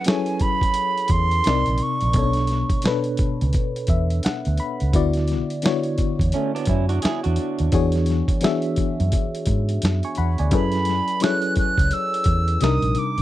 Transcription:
Already playing: F#3 C#4 E4 G#4 A4 B4
0.04 F#3 C#4 E4 G#4 A4 C#5 G#5, snare, closed hi-hat
0.26 closed hi-hat
0.40 B5, kick, closed hi-hat
0.61 kick, closed hi-hat
0.74 closed hi-hat
0.98 closed hi-hat
1.08 E2 C6, kick, closed hi-hat
1.31 closed hi-hat
1.44 C2 C3 C4 D#4 A#4, snare, closed hi-hat
1.48 D5
1.66 A#1, closed hi-hat
1.78 closed hi-hat
1.82 C#6
2.01 A#1, closed hi-hat
2.13 B1 B2 B3 C#4 A4, kick, closed hi-hat
2.18 C#5
2.23 D4
2.33 snare, closed hi-hat
2.47 closed hi-hat
2.51 snare
2.70 kick, closed hi-hat
2.82 B2 B3 D4, snare, closed hi-hat
2.86 A4 B4
3.04 closed hi-hat
3.17 muted fingered electric bass stroke, kick, closed hi-hat
3.41 C#2, closed hi-hat
3.53 kick, closed hi-hat
3.76 closed hi-hat
3.87 E2 E5, kick, closed hi-hat
4.10 closed hi-hat
4.23 F#5, muted fingered electric bass stroke, snare, closed hi-hat
4.45 D2, closed hi-hat
4.58 B5, closed hi-hat
4.80 C#2, closed hi-hat
4.93 D2 D3 B3 E4 F#4 D5, kick, closed hi-hat
5.13 snare, closed hi-hat
5.28 closed hi-hat
5.32 snare
5.50 closed hi-hat
5.62 D3 B3 E4 F#4, snare, closed hi-hat
5.66 C#5
5.83 closed hi-hat
5.98 muted fingered electric bass stroke, kick, closed hi-hat
6.19 E2, kick, closed hi-hat
6.32 A3 C#4, closed hi-hat
6.55 B3 D4, closed hi-hat
6.65 F#2 C#4 E4, kick, closed hi-hat
6.89 D4 F#4, closed hi-hat
7.02 E4 G#4, muted fingered electric bass stroke, snare, closed hi-hat
7.23 E2 D4 F#4, closed hi-hat
7.36 closed hi-hat
7.59 D#2, closed hi-hat
7.72 E2 E3 B3 D4 F#4 G#4 C#5, kick, closed hi-hat
7.92 snare, closed hi-hat
8.06 closed hi-hat
8.10 snare
8.28 kick, closed hi-hat
8.41 E3 B3 D4 F#4 G#4 E5, snare, closed hi-hat
8.62 closed hi-hat
8.76 muted fingered electric bass stroke, kick, closed hi-hat
9.00 F#2, closed hi-hat
9.12 kick, closed hi-hat
9.35 closed hi-hat
9.46 G#2, kick, closed hi-hat
9.69 closed hi-hat
9.82 F#2, snare, closed hi-hat
10.03 G#5 C#6, closed hi-hat
10.15 E2 F#5 B5, closed hi-hat
10.38 D2 D5 G#5, closed hi-hat
10.51 F#2 F#3 C#4 E4 G#4 A4 B4 B5, kick, closed hi-hat
10.72 snare, closed hi-hat
10.85 closed hi-hat
10.89 snare
11.08 closed hi-hat
11.20 F#3 C#4 E4 G#4 A4 F#6, snare, closed hi-hat
11.24 C#5
11.42 closed hi-hat
11.56 F#6, muted fingered electric bass stroke, kick, closed hi-hat
11.78 C#2, kick, closed hi-hat
11.91 E6, closed hi-hat
12.14 closed hi-hat
12.24 E2, kick, closed hi-hat
12.48 closed hi-hat
12.61 C2 C3 G3 D4 D#4 A#4 D#6, snare, closed hi-hat
12.82 A#1, closed hi-hat
12.95 D6, closed hi-hat
13.18 A#1, closed hi-hat

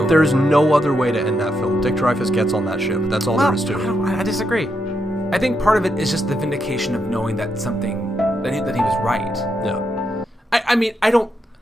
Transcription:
Already playing: A2 G3 B3 D4 F#4 B4
3.59 C4
4.15 A4
4.33 C5
8.19 E5
8.79 A5

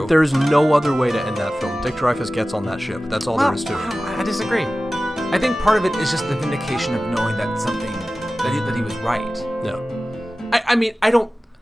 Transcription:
0.33 A3 C4 D4 F4 F5
0.40 E4 G5
0.44 D4 F5
0.59 A3 C4 F4
0.83 C3 C4 E5
1.09 A3 B3 C4 F4 D5
1.35 F2 A3 C5
1.60 A3 B3 C4 F4 D5
1.87 E2 B3 E5
2.12 G3 B3 E4
2.37 G3 B3 E4
2.63 B2
2.88 G3 B3 E4
3.14 E2
3.39 G3 B3 E4
3.66 E2 B3 E5
3.90 G3 B3 E4 D5
4.16 G3 B3 E4
4.41 B2 G3 C5
4.66 G3 B3 E4
4.92 E2 G3 B4
5.16 G3 A3 B3 E4 C5
5.42 F2 A3 D5
5.67 F3 A3 D4 C5
5.91 F3 G3 A3 D4 B4
6.17 C3 F3 A4
6.42 E3 F3 A3 D4 G4
6.67 F2 F3 A4
6.92 F3 A3 D4
7.17 A2 E3 B4
7.41 E3 A3 C4
7.66 E3 A3 C4 C5
7.74 A3 C5
7.80 A3 C5
7.87 A3 C5
7.92 E2 A3 C5
8.00 A3 C5
8.07 A3 C5
8.15 E3 A3 C4 C5
8.22 A3 C5
8.28 A3 C5
8.39 A2 E3 B4
8.65 E3 A3 C4
8.89 F2 A3 C5
9.14 F3 A3 C4
9.39 F3 A3 C4
9.64 C3
9.89 F3 A3 C4
10.13 F2
10.38 F3 A3 C4

